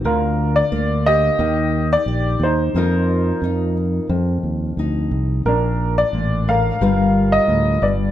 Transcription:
<<
  \new Staff \with { instrumentName = "Upright piano" } { \time 4/4 \key bes \major \tempo 4 = 89 << { bes'8. d''8. ees''4~ ees''16 d''8. c''8~ | c''4 r2. | bes'8. d''8. f''4~ f''16 ees''8. d''8 | } \\ { f'4. g'2 ees'8~ | ees'4. r2 r8 | d'4. bes'2 r8 | } >> }
  \new Staff \with { instrumentName = "Steel-string acoustic guitar" } { \clef bass \time 4/4 \key bes \major << { r4 bes4 r4 g'4 | <bes ees' f' bes'>4 ees'4 r4 ees'4 | r2 <g f'>2 | } \\ { d2 ees2 | f,2 f,2 | bes,4 bes,8 a,8 g,4 a,8 g,8 | } >> }
  \new Staff \with { instrumentName = "Fingered electric bass" } { \clef bass \time 4/4 \key bes \major d,4 d,4 ees,4 bes,,8 ees,8 | f,4 f,4 f,8 ees,8 d,8 c,8 | bes,,4 a,,4 g,,4 d,8 g,,8 | }
>>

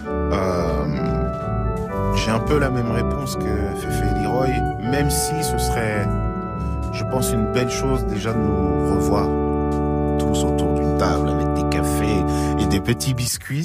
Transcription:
<<
  \new Staff \with { instrumentName = "Pipe organ" } { \time 4/4 \key d \major \tempo 4 = 54 << { d''4 e''4 d''2 | fis''4 fis''4 e''2 | <d' a' d''>1 | } \\ { a'4 g'8 fis'16 a'16 b'8 g'16 fis'16 e'8 fis'16 g'16 | fis'4 a'4 e'4 g'4 | fis'1 | } >> }
  \new Staff \with { instrumentName = "Pipe organ" } { \clef bass \time 4/4 \key d \major << { fis8. d16 e8 fis8 g8 a8 g8 fis8 | d4 e8 fis8 g16 fis16 e16 fis16 g16 a16 g16 fis16 | a1 | } \\ { <d, d>8 <c, c>8 <b,, b,>8 <a,, a,>8 <g,, g,>8 <b,, b,>8 <cis, cis>8 <d, d>8 | <a,, a,>8 <b,, b,>8 <cis, cis>8 <b,, b,>8 <a,, a,>8 <cis, cis>8 <b,, b,>8 <a,, a,>8 | <d, d>1 | } >> }
>>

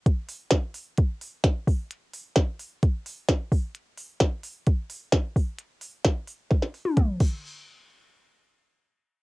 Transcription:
\new DrumStaff \with { instrumentName = "Drums" } \drummode { \time 4/4 \tempo 4 = 130 <hh bd>8 hho8 <hh bd sn>8 hho8 <hh bd>8 hho8 <hh bd sn>8 <hho bd>8 | hh8 hho8 <hh bd sn>8 hho8 <hh bd>8 hho8 <hh bd sn>8 <hho bd>8 | hh8 hho8 <hh bd sn>8 hho8 <hh bd>8 hho8 <hh bd sn>8 <hho bd>8 | hh8 hho8 <hh bd sn>8 hho8 <hh bd sn>16 sn16 hho16 tommh16 <hh bd toml>8 <cymc bd>8 |
r4 r4 r4 r4 | }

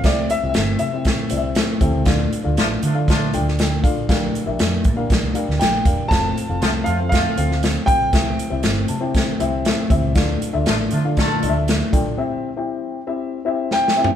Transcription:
<<
  \new Staff \with { instrumentName = "Vibraphone" } { \time 4/4 \key c \mixolydian \tempo 4 = 119 r1 | r1 | r1 | r1 |
r1 | r1 | r2. g''4 | }
  \new Staff \with { instrumentName = "Grand piano" } { \time 4/4 \key c \mixolydian d''8 e''4 e''4. r4 | r1 | r2. g''4 | a''4. f''8 f''4 r8 g''8~ |
g''4 r2. | r1 | r2. g''4 | }
  \new Staff \with { instrumentName = "Upright piano" } { \time 4/4 \key c \mixolydian << { r1 | r1 | r1 | r1 |
r4. a''8 g''4 e''4 | r1 | r1 | } \\ { <c' e' g' e''>8 r16 <c' e' g' ees'' e''>8. r16 <c' e' g' e''>8 r16 <c' e' g' d'' e''>8. r16 <c' e' g' a'>8 | <d' f' a' f''>8 r16 <d' f' a' f''>8. r16 <d' f' a' f''>8 r16 <d' f' a' g''>8. r16 <d' f' a' f''>8 | <d' g' bes' f''>8 r16 <d' g' bes' e''>8. r16 <d' g' bes' f''>8 r16 <d' g' bes' f''>8. r16 <d' g' bes' f''>8 | <c' f' a' f''>8 r16 <c' f' a' f''>8. r16 <c' f' a' c''>8 r16 <c' f' a' f''>8. r16 <c' f' a' f''>8 |
<c' e' g' e''>8 r16 <c' e' g' e''>8. r16 <c' e' g' g''>8 r16 <c' e' g' e''>8. r16 <c' e' g' e''>8 | <d' f' a' f''>8 r16 <d' f' a' e''>8. r16 <d' f' a' f''>8 r16 <d' f' a' ees'' e''>8. r16 <d' f' a' g''>8 | <c' e' g' e''>8 r16 <c' e' g' g''>8. r16 <c' e' g' e''>8 r16 <c' e' g' e''>8. r16 <c' e' g' e''>8 | } >> }
  \new Staff \with { instrumentName = "Horn section" } { \time 4/4 \key c \mixolydian r1 | r4 <f a d' f'>16 r16 <f a d' f'>16 r16 <f a d' f'>8. r4 r16 | r1 | r4 <f a c' f'>16 r16 <f a c' f'>16 r16 <f a c' f'>8. r4 r16 |
r1 | r4 <f a d' f'>16 r16 <f a d' f'>16 r16 <a d' f' a'>8. r4 r16 | r1 | }
  \new Staff \with { instrumentName = "Fingered electric bass" } { \clef bass \time 4/4 \key c \mixolydian c,8 r16 c,16 g,,8 c4 c,8. r16 d,16 des,16 | d,8 r16 d,16 a,,8 d4 d,4 a,,8 | bes,,8 r16 bes,,16 f,8 bes,8 bes,,16 c,16 r16 d,16 bes,,8 e,,16 r16 | f,,8 r16 f,,16 c,8 f,4 d,4 b,,8 |
c,8 r16 c,16 g,,8 c4 c,8. r16 d,16 des,16 | d,8 r16 d,16 a,,8 d4 d,4 b,,8 | r1 | }
  \new DrumStaff \with { instrumentName = "Drums" } \drummode { \time 4/4 <hh bd sn>8 hh8 <hh sn>8 hh8 <hh bd sn>8 hh8 <hh sn>8 <hh bd>8 | <hh bd sn>8 hh8 <hh sn>8 hh8 <hh bd sn>8 hh16 sn16 <hh sn>8 <hh bd>8 | <hh bd sn>8 hh8 <hh sn>8 <hh bd>8 <hh bd sn>8 hh16 sn16 <hh sn>8 <hh bd>8 | <hh bd sn>8 hh8 <hh sn>8 hh8 <hh bd sn>8 hh16 sn16 <hh sn>8 <hh bd>8 |
<hh bd sn>8 hh8 <hh sn>8 hh8 <hh bd sn>8 hh8 <hh sn>8 <hh bd>8 | <hh bd sn>8 hh8 <hh sn>8 hh8 <hh bd sn>8 hh8 <hh sn>8 <hh bd>8 | r4 r4 r4 \tuplet 3/2 { sn8 sn8 tomfh8 } | }
>>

